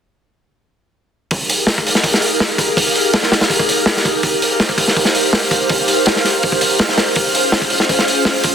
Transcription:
1.30 8.54 F5 medium
1.30 8.54 F6 medium
1.30 kick loud
1.30 open hi-hat medium
1.49 open hi-hat medium
1.67 snare loud
1.67 open hi-hat medium
1.78 kick medium
1.86 2.75 D#4 medium
1.86 2.75 G4 medium
1.86 2.75 G#4 medium
1.86 2.75 A#4 medium
1.86 open hi-hat medium
1.95 snare soft
2.04 kick medium
2.04 open hi-hat medium
2.14 snare soft
2.22 open hi-hat medium
2.40 snare loud
2.40 open hi-hat medium
2.58 kick medium
2.58 open hi-hat medium
2.77 kick loud
2.77 open hi-hat medium
2.95 open hi-hat medium
3.13 snare loud
3.13 open hi-hat medium
3.23 snare medium
3.32 4.21 D#4 medium
3.32 4.21 G4 medium
3.32 4.22 G#4 medium
3.32 4.21 A#4 medium
3.32 snare loud
3.32 open hi-hat medium
3.41 snare medium
3.41 open hi-hat medium
3.50 kick loud
3.50 open hi-hat medium
3.59 kick loud
3.69 open hi-hat medium
3.86 snare loud
3.86 open hi-hat medium
3.97 snare soft
4.05 kick medium
4.05 open hi-hat medium
4.23 kick loud
4.23 open hi-hat medium
4.42 open hi-hat medium
4.60 snare loud
4.60 open hi-hat medium
4.69 kick medium
4.78 5.68 D#4 medium
4.78 5.68 G4 medium
4.78 5.68 A#4 medium
4.78 5.68 C5 loud
4.78 kick medium
4.78 open hi-hat medium
4.88 snare soft
4.97 kick loud
4.97 open hi-hat medium
5.05 snare soft
5.15 open hi-hat medium
5.33 snare loud
5.33 open hi-hat medium
5.51 kick medium
5.51 open hi-hat medium
5.69 kick loud
5.69 open hi-hat medium
5.88 open hi-hat medium
6.06 snare loud
6.06 open hi-hat medium
6.16 snare soft
6.24 6.87 D#4 medium
6.24 6.87 G4 medium
6.24 6.87 A#4 medium
6.24 6.87 C5 medium
6.24 snare soft
6.24 open hi-hat medium
6.43 kick loud
6.43 open hi-hat medium
6.52 kick medium
6.61 open hi-hat medium
6.79 snare loud
6.79 open hi-hat medium
6.89 snare soft
6.98 snare loud
6.98 open hi-hat medium
7.15 kick loud
7.15 open hi-hat medium
7.34 open hi-hat medium
7.52 snare loud
7.52 open hi-hat medium
7.62 kick medium
7.70 8.54 C#4 medium
7.70 8.54 F4 medium
7.70 8.54 G#4 medium
7.70 8.54 C5 medium
7.70 open hi-hat medium
7.80 snare medium
7.89 kick loud
7.89 open hi-hat medium
7.99 snare soft
8.08 open hi-hat medium
8.25 snare loud
8.25 open hi-hat medium
8.43 kick medium
8.43 open hi-hat medium

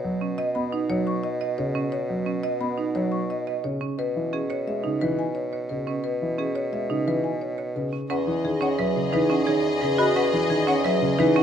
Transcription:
0.00 3.88 B2 medium
0.04 0.27 F#3 medium
0.21 0.44 C#4 soft
0.38 0.61 D#5 medium
0.55 0.78 B3 medium
0.55 0.78 B5 medium
0.72 0.95 D#4 medium
0.89 1.12 F#3 medium
0.89 1.12 C#5 medium
1.07 1.30 C#6 medium
1.24 1.47 D#5 medium
1.41 1.64 D#5 medium
1.58 1.81 C#3 medium
1.58 1.81 C#5 medium
1.75 1.98 C#4 medium
1.92 2.15 C#5 medium
2.10 2.32 F#3 medium
2.26 2.49 C#4 medium
2.43 2.66 D#5 medium
2.43 2.67 D#5 medium
2.61 2.84 B3 medium
2.61 2.84 B5 medium
2.78 3.01 D#4 soft
2.95 3.18 F#3 medium
2.95 3.18 C#5 medium
3.12 3.35 C#6 medium
3.30 3.53 D#5 medium
3.47 3.70 D#5 medium
3.64 3.87 C#3 medium
3.64 3.87 C#5 medium
3.81 4.04 C#4 medium
3.98 7.99 B2 soft
3.98 4.21 B4 medium
4.16 4.38 E3 medium
4.33 4.55 C#4 medium
4.33 4.55 G#4 medium
4.50 4.72 C#5 medium
4.50 4.73 C#5 medium
4.67 4.90 G#3 medium
4.67 4.90 E5 medium
4.84 5.07 C#3 soft
4.84 5.07 D#4 medium
5.01 5.24 E3 medium
5.01 5.24 B4 medium
5.19 5.41 G#5 soft
5.35 5.58 C#5 medium
5.53 5.75 C#5 soft
5.69 5.93 C#3 soft
5.69 5.92 B4 soft
5.87 6.10 C#4 medium
6.04 6.27 B4 medium
6.22 6.44 E3 soft
6.38 6.61 C#4 medium
6.38 6.61 G#4 medium
6.55 6.78 C#5 soft
6.55 6.78 C#5 medium
6.73 6.95 G#3 medium
6.73 6.95 E5 medium
6.90 7.12 C#3 medium
6.90 7.12 D#4 soft
7.07 7.30 E3 medium
7.07 7.30 B4 medium
7.24 7.47 G#5 soft
7.41 7.64 C#5 soft
7.58 7.81 C#5 medium
7.76 7.98 C#3 medium
7.76 7.98 B4 soft
7.93 8.09 C#4 soft
8.10 11.43 E2 medium
8.10 8.32 C#4 medium
8.10 11.43 G#4 medium
8.10 8.33 B4 medium
8.10 11.43 D#5 medium
8.10 8.16 F#5 medium
8.27 8.50 E3 medium
8.44 8.67 D#3 medium
8.44 8.67 G#4 medium
8.61 8.84 C#4 medium
8.61 8.84 C#5 medium
8.61 8.68 F#5 medium
8.79 9.01 F#3 medium
8.79 9.01 B4 medium
8.79 9.01 E5 medium
8.96 9.18 C#3 medium
9.13 9.35 E3 medium
9.13 9.35 D#4 medium
9.13 9.36 B4 medium
9.30 9.52 C#4 medium
9.30 9.53 F#5 medium
9.47 9.70 D#3 medium
9.47 9.69 G#4 medium
9.47 9.70 C#5 medium
9.81 10.04 C#3 medium
9.81 10.04 B4 medium
9.98 10.21 F#4 medium
9.98 10.21 D#5 medium
9.98 10.05 B5 medium
10.16 10.38 C#4 medium
10.16 10.38 B4 medium
10.16 10.22 F#5 medium
10.33 10.55 E3 medium
10.49 10.72 D#3 medium
10.49 10.73 G#4 medium
10.67 10.90 C#4 medium
10.67 10.90 C#5 medium
10.67 10.74 F#5 medium
10.84 11.07 F#3 medium
10.84 11.07 B4 medium
10.84 11.07 E5 medium
11.01 11.24 C#3 medium
11.19 11.41 E3 medium
11.19 11.41 D#4 medium
11.19 11.42 B4 medium
11.36 11.43 C#4 medium
11.36 11.43 F#5 medium

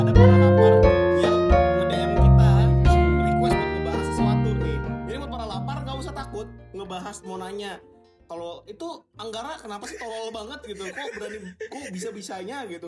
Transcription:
0.00 0.13 A2 medium
0.00 0.81 C3 medium
0.00 0.82 F3 medium
0.00 0.16 F4 medium
0.00 0.15 D#5 soft
0.15 0.80 G2 medium
0.15 0.80 F4 medium
0.15 0.83 C5 medium
0.57 0.80 A4 soft
0.83 1.48 F2 medium
0.83 3.51 F3 medium
0.83 1.23 C#5 medium
1.23 1.49 D#5 loud
1.49 2.14 D#2 medium
1.49 2.84 F4 medium
1.49 1.92 C#5 medium
1.92 2.15 D#5 medium
2.16 2.82 C2 medium
2.16 3.47 C3 medium
2.16 2.57 D#5 soft
2.58 3.48 D#5 soft
2.85 3.49 D2 medium
2.85 3.51 F4 loud
3.50 4.15 D#2 medium
3.50 4.84 D#3 medium
3.50 4.18 G4 loud
3.94 4.59 A#4 loud
4.17 4.82 C2 medium
4.17 4.84 A#3 medium
4.17 5.26 G4 medium
4.61 6.16 A#4 medium
4.84 5.49 C#2 medium
4.84 6.16 D#3 medium
4.84 5.26 A#3 soft
5.27 5.51 A#3 soft
5.51 6.16 C2 medium
5.51 6.58 A#3 medium
5.94 6.19 G4 medium
6.16 6.83 A#1 medium
6.16 7.48 A#2 medium
6.16 7.23 G#4 medium
6.58 6.85 D4 soft
6.84 7.22 D2 medium
6.84 7.48 F3 medium
6.84 7.49 D4 soft
7.23 8.17 A4 medium
7.49 8.16 F2 medium
7.49 11.51 F3 medium
7.49 7.91 C4 soft
7.92 8.04 A#3 soft
8.04 8.18 C4 soft
8.19 8.84 D#2 medium
8.19 8.83 C4 medium
8.19 8.83 D#4 soft

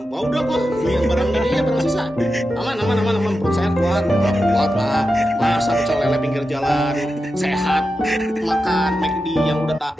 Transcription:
0.00 0.10 C4 soft
0.00 0.24 D#5 medium
0.22 0.75 D3 soft
0.22 1.48 B3 soft
0.22 0.40 D5 medium
0.40 0.56 C5 medium
0.53 0.71 B4 medium
0.72 0.89 A4 medium
0.85 1.38 D2 soft
0.85 0.95 B4 medium
0.94 1.03 C5 medium
1.03 1.12 B4 medium
1.09 1.18 C5 medium
1.17 1.26 B4 medium
1.25 1.34 C5 medium
1.34 1.53 B4 medium
1.52 2.04 D#3 medium
1.52 4.03 C4 soft
1.52 1.80 C5 medium
1.86 2.13 D5 medium
2.16 2.68 A#2 soft
2.16 2.45 C5 medium
2.50 2.77 A#4 medium
2.81 3.31 G2 medium
2.81 3.35 A4 medium
3.43 3.95 F2 medium
3.43 3.76 G4 medium
3.76 3.92 C5 medium
3.95 4.10 D#5 medium
4.08 4.61 G2 medium
4.08 6.64 A#3 soft
4.08 4.25 D5 medium
4.24 4.41 D#5 medium
4.42 4.58 F5 medium
4.59 4.75 D5 medium
4.74 5.26 A2 medium
4.74 4.92 D#5 medium
4.94 5.09 G5 medium
5.08 5.35 F5 medium
5.40 5.91 A#2 medium
5.40 5.57 G5 medium
5.58 5.72 F5 medium
5.72 5.88 D5 medium
5.90 6.05 D#5 medium
6.03 6.55 C3 medium
6.03 6.53 D5 medium
6.63 6.69 G5 medium
6.67 7.21 D3 medium
6.67 9.27 D4 soft
6.67 7.51 F#5 medium
7.34 7.87 F#3 medium
7.53 7.68 A5 medium
7.69 7.97 G5 medium
7.99 8.52 A3 medium
7.99 8.50 F#5 medium
8.51 8.66 G5 medium
8.65 9.19 F#3 medium
8.65 8.83 A5 medium
8.86 9.01 A#5 medium
9.02 9.34 A5 medium
9.35 9.79 D#3 medium
9.35 9.79 A#3 soft
9.35 9.64 D5 medium
9.70 9.79 D#5 medium

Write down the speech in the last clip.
wah udah gua beli yang barang ini ya barang sisa. Aman aman aman aman. Perut saya kuat. Ah, kuat lah. Masa pecel lele pinggir jalan? Sehat. Makan McD yang udah tak